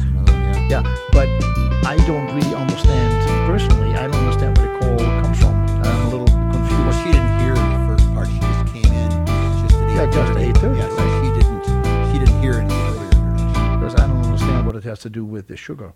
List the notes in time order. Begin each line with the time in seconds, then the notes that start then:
Already playing: C2
0.27 B1 G4, kick, cross-stick, closed hi-hat
0.53 C3 A4, closed hi-hat
0.69 G3 C4 E4, closed hi-hat, tambourine
0.85 B4
0.96 closed hi-hat
1.13 A1 C5, kick, snare
1.39 A2 E3 D5, snare
1.55 B1 A3 C4 E4, tambourine
1.71 C5
1.81 A2 E3, snare
1.98 C4 A4, kick, snare, high woodblock
2.25 A2 E3 E4
2.40 A3 C4 E4, snare, tambourine
2.69 snare
2.84 G1 A4, kick, crash
3.10 G2 D3, closed hi-hat
3.27 A1 G3 B3 E4 B4 D5, closed hi-hat, tambourine
3.52 G2 D3 G4
3.70 G1 A4, kick, cross-stick, closed hi-hat
3.96 G2 D3, closed hi-hat
4.12 G1 G3 B3 E4 G4 B4 D5, closed hi-hat, tambourine, high woodblock
4.39 closed hi-hat
4.56 G4, kick, closed hi-hat
4.81 B1 G2 D3, closed hi-hat
4.98 A1 G3 B3 E4 B4 D5, closed hi-hat, tambourine
5.24 G2 D3, closed hi-hat
5.38 G1 F#4, kick, closed hi-hat
5.42 E4, cross-stick
5.68 G2 D3, closed hi-hat
5.84 G3 B3 D4 E4 B4 D5, open hi-hat, tambourine
6.10 G2 D3, closed hi-hat
6.27 A1 E4, kick, closed hi-hat
6.53 A2 E3, closed hi-hat
6.69 A1 G3 A3 D4 E4 G4 D5, closed hi-hat, tambourine
6.95 A2 E3, closed hi-hat
7.13 G1, kick, cross-stick, closed hi-hat
7.39 A2 E3, closed hi-hat
7.55 B1 G3 A3 D4 E4 G4 D5, closed hi-hat, tambourine, high woodblock
7.98 A1, kick, closed hi-hat
8.24 A2 E3, closed hi-hat
8.41 A1 G3 A3 D4 E4 G4 D5, closed hi-hat, tambourine
8.67 A2 E3, closed hi-hat
8.84 E2 D4, kick, cross-stick, closed hi-hat
9.10 A2 E3, closed hi-hat
9.26 F#1 G3 A3 D4 E4 G4 D5, open hi-hat, tambourine
9.52 A2 E3, muted clean electric guitar stroke, closed hi-hat
9.70 G1 A4, kick, closed hi-hat
9.95 G2 D3, closed hi-hat
10.12 A1 G3 B3 E4 B4 D5, closed hi-hat, tambourine
10.39 G2 D3 G4
10.55 G1 A4, kick, cross-stick, closed hi-hat
10.81 G2 D3, closed hi-hat
10.98 G1 G3 B3 E4 B4 D5, closed hi-hat, tambourine, high woodblock
11.24 closed hi-hat
11.41 G4, kick, closed hi-hat
11.67 B1 G2 D3, closed hi-hat
11.84 A1 G3 B3 E4 B4 D5, closed hi-hat, tambourine
12.09 G2 D3
12.26 G1 D4, kick, cross-stick, closed hi-hat
12.53 G2 D3, closed hi-hat
12.69 G3 B3 E4 B4 D5, open hi-hat, tambourine
12.96 G2 D3 E4
13.12 A1, kick, closed hi-hat
13.38 A2 E3, closed hi-hat
13.54 A1 G3 A3 D4 E4 G4 D5, closed hi-hat, tambourine, high woodblock
13.81 A2 E3
13.97 G1, kick, cross-stick, closed hi-hat
14.23 A2 E3, closed hi-hat
14.40 A1 G3 A3 D4 E4 G4 D5, closed hi-hat, tambourine, high woodblock